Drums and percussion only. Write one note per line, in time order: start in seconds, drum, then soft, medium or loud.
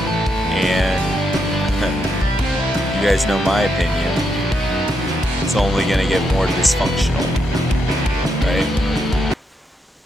0.26 kick loud
0.26 open hi-hat medium
0.62 snare loud
0.62 open hi-hat medium
0.80 kick loud
0.98 open hi-hat medium
1.33 snare loud
1.33 open hi-hat medium
1.68 kick loud
1.68 open hi-hat medium
2.04 snare loud
2.04 open hi-hat medium
2.21 kick medium
2.39 kick loud
2.39 crash loud
2.74 snare loud
2.74 open hi-hat medium
3.10 kick loud
3.10 open hi-hat medium
3.45 snare loud
3.45 open hi-hat medium
3.81 kick loud
3.81 open hi-hat medium
4.16 snare loud
4.16 open hi-hat medium
4.52 kick loud
4.52 open hi-hat medium
4.88 snare loud
4.88 open hi-hat medium
5.07 snare medium
5.23 kick loud
5.23 crash loud
5.23 crash medium
5.42 snare loud
5.59 kick loud
5.59 crash medium
5.78 snare loud
5.94 kick loud
5.94 crash medium
6.13 snare loud
6.30 kick loud
6.30 crash medium
6.49 snare loud
6.65 kick loud
6.65 crash medium
6.85 snare loud
7.01 kick loud
7.01 crash medium
7.20 snare loud
7.36 kick loud
7.36 crash medium
7.55 snare loud
7.71 kick loud
7.71 crash medium
7.90 snare loud
8.06 kick loud
8.06 crash medium
8.25 snare loud
8.42 kick loud
8.42 crash medium
8.60 snare loud
8.77 kick loud
8.77 crash medium
8.96 snare loud
9.12 kick loud
9.12 crash medium